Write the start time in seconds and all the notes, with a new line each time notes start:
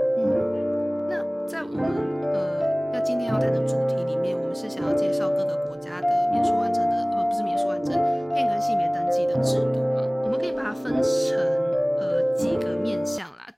Already playing: D3 C4 E4 F4 A4 C5
0.23 G2
0.27 A#3
0.31 D4 F4 D5
0.39 A4
1.74 D3 C4
1.82 E4
1.86 F4 G4
1.96 A4
2.22 D5
2.61 E5
3.28 C3 A#3
3.34 D4 E4
3.38 G4 C5
3.43 A4
4.79 D3 C4
4.87 D4 F4 D5
4.94 A4
6.02 F5
6.31 G2 A#3
6.39 D4
6.43 F4 A4
7.55 D5
7.83 D3
7.87 C4 D4
7.94 F4 F5
7.98 A4
8.30 F5
9.07 C5
9.34 C3 A#3
9.41 D4 E4
9.47 G4 G#4
9.56 A4
10.86 D3 C4
10.94 E4 F4 C5
11.02 A4
11.73 D5
12.10 C5
12.38 G2 A#3
12.46 D4 F4 D5
12.54 A4